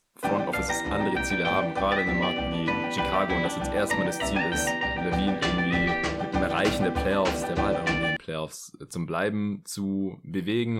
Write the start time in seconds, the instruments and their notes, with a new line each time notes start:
0.23 upright bass G1, steel-string acoustic guitar G2 D3 E3 G3 B3 G4, upright piano B4 D5 G5
0.38 steel-string acoustic guitar E3 G3 B3 G4, upright piano B4 D5 G5, muted upright bass stroke
0.52 upright bass B1, steel-string acoustic guitar E3 G3 B3 G4, upright piano B4 D5 A5, clean electric guitar F5
0.68 steel-string acoustic guitar G3 B3 G4, upright piano B4 D5 G5, clean electric guitar A#5, muted upright bass stroke
0.72 steel-string acoustic guitar E3
0.84 upright bass D2, steel-string acoustic guitar G2 D3 E3 G3 B3 G4, upright piano B4 D5 A5
0.99 steel-string acoustic guitar G3 B3 G4, upright piano B4 D5 G5, muted upright bass stroke
1.03 steel-string acoustic guitar E3
1.14 upright bass B1, steel-string acoustic guitar E3 G3 B3, upright piano B4 D5 G5, clean electric guitar G5
1.18 steel-string acoustic guitar G4
1.30 steel-string acoustic guitar E3 G3 B3 G4, upright piano B4 D5 G5, clean electric guitar G5, muted upright bass stroke
1.44 upright bass G1, steel-string acoustic guitar G2 D3 E3 G3, upright piano B4 D5 G5, clean electric guitar G5
1.48 steel-string acoustic guitar B3 G4
1.60 steel-string acoustic guitar G3 B3 G4, upright piano B4 D5 G5
1.64 steel-string acoustic guitar E3
1.75 upright bass B1, steel-string acoustic guitar E3 G3 B3 G4, upright piano B4 D5 G5
1.91 steel-string acoustic guitar G3 B3 G4, upright piano B4 D5 G5, clean electric guitar E5, muted upright bass stroke
1.95 steel-string acoustic guitar E3
2.06 upright bass D2, steel-string acoustic guitar G2 D3 E3 G3 B3 G4, upright piano B4 D5 G5
2.21 steel-string acoustic guitar E3 G3 B3 G4, upright piano B4 D5 G5, clean electric guitar D5, muted upright bass stroke
2.36 upright bass B1, steel-string acoustic guitar E3 G3 B3 G4, upright piano B4 D5 G5
2.51 steel-string acoustic guitar E3 G3 B3 G4, upright piano B4 D5 A5, muted upright bass stroke
2.66 upright bass G1, steel-string acoustic guitar G2 D3 E3 G3 B3 G4, upright piano B4 D5 A5, clean electric guitar B4
2.82 steel-string acoustic guitar E3 G3 B3 G4, upright piano B4 D5 G5
2.97 upright bass B1, steel-string acoustic guitar E3 G3 B3 G4, upright piano B4 D5 G5, clean electric guitar B4
3.12 steel-string acoustic guitar E3 G3 B3 G4, clean electric guitar G4, upright piano B4 D5 E5, muted upright bass stroke
3.28 upright bass D2, steel-string acoustic guitar G2 D3 E3 G3 B3 G4, clean electric guitar E4, upright piano B4 D5 G5
3.43 steel-string acoustic guitar G3 B3 G4, clean electric guitar D4, upright piano B4 D5 G5, muted upright bass stroke
3.59 upright bass B1, steel-string acoustic guitar E3 G3 B3 G4, upright piano B4 D5 G5
3.75 steel-string acoustic guitar G3 B3 G4, upright piano B4 D5 G5
3.79 steel-string acoustic guitar E3
3.89 upright bass G1, steel-string acoustic guitar G2 D3 E3 G3, upright piano B4 D5 A5, clean electric guitar A#5
3.93 steel-string acoustic guitar B3 G4
4.05 steel-string acoustic guitar B3 G4, upright piano B4 D5 G5, clean electric guitar G5, muted upright bass stroke
4.09 steel-string acoustic guitar E3 G3
4.20 upright bass B1, steel-string acoustic guitar G3 B3, upright piano B4 D5 E5, clean electric guitar A#5
4.24 steel-string acoustic guitar G4
4.34 steel-string acoustic guitar B3 G4, upright piano B4 D5 G5, clean electric guitar A#5
4.39 steel-string acoustic guitar E3 G3
4.50 upright bass D2, steel-string acoustic guitar G2 D3 E3, upright piano B4 D5 A5, clean electric guitar G5
4.54 steel-string acoustic guitar G3 B3 G4
4.64 steel-string acoustic guitar B3 G4, upright piano B4 D5 G5, clean electric guitar A#5
4.69 steel-string acoustic guitar E3 G3
4.81 upright bass B1, steel-string acoustic guitar E3 G3 B3, upright piano B4 D5 G5, clean electric guitar A#5
4.85 steel-string acoustic guitar G4
4.96 steel-string acoustic guitar G3 B3 G4, upright piano B4 D5 G5, clean electric guitar G5, muted upright bass stroke
5.00 steel-string acoustic guitar E3
5.11 upright bass G1, steel-string acoustic guitar G2 D3 E3 G3 B3 G4, upright piano B4 D5 G5, kick, closed hi-hat
5.26 upright bass G1, steel-string acoustic guitar E3 G3 B3 G4, upright piano B4 D5 G5, closed hi-hat
5.41 upright bass B1, steel-string acoustic guitar G2 D3 E3 G3 B3 G4, upright piano B4 D5 G5, clean electric guitar D5, snare, closed hi-hat
5.56 steel-string acoustic guitar E3 G3 B3 G4, upright piano B4 D5 G5, clean electric guitar D5, closed hi-hat
5.72 upright bass D2, steel-string acoustic guitar E3 G3 B3, upright piano B4 D5 G5, clean electric guitar E5, kick, snare, closed hi-hat
5.76 steel-string acoustic guitar G4
5.87 steel-string acoustic guitar E3 G3 B3 G4, clean electric guitar G4, upright piano B4 D5 G5, snare, closed hi-hat
6.03 upright bass D2, steel-string acoustic guitar G2 D3 E3 G3 B3 G4, upright piano B4 D5 G5, snare, closed hi-hat
6.18 steel-string acoustic guitar E3 G3 B3 G4, upright piano B4 D5 G5, muted upright bass stroke, closed hi-hat
6.32 steel-string acoustic guitar G2 D3 E3 G3 B3 G4, upright piano B4 D5 G5, kick, closed hi-hat
6.48 upright bass G1, steel-string acoustic guitar E3 G3 B3 G4, upright piano B4 D5 G5, closed hi-hat
6.64 upright bass B1, steel-string acoustic guitar G2 D3 E3 G3 B3 G4, upright piano B4 D5 G5, snare, closed hi-hat
6.79 steel-string acoustic guitar E3 G3 B3 G4, upright piano B4 D5 G5, closed hi-hat
6.95 upright bass D2, steel-string acoustic guitar E3 G3 B3 G4, upright piano B4 D5 G5, kick, closed hi-hat
7.10 steel-string acoustic guitar E3 G3 B3 G4, upright piano B4 D5 A5, muted upright bass stroke, closed hi-hat
7.25 upright bass D2, steel-string acoustic guitar G2 D3 E3 G3 B3 G4, upright piano B4 D5 G5, snare, closed hi-hat
7.40 steel-string acoustic guitar E3 G3 B3 G4, upright piano B4 D5 G5, muted upright bass stroke, closed hi-hat
7.55 steel-string acoustic guitar G2 D3 E3 G3 B3 G4, upright piano B4 D5 G5, kick, closed hi-hat
7.70 upright bass G1, steel-string acoustic guitar E3 G3 B3 G4, upright piano B4 D5, closed hi-hat
7.75 upright piano G5
7.85 upright bass B1, steel-string acoustic guitar G2 D3 E3 G3 B3 G4, upright piano B4 D5, clean electric guitar D5, snare, closed hi-hat
7.89 upright piano G5
8.01 steel-string acoustic guitar E3 G3 B3 G4, upright piano B4 D5 G5, clean electric guitar D5, muted upright bass stroke, closed hi-hat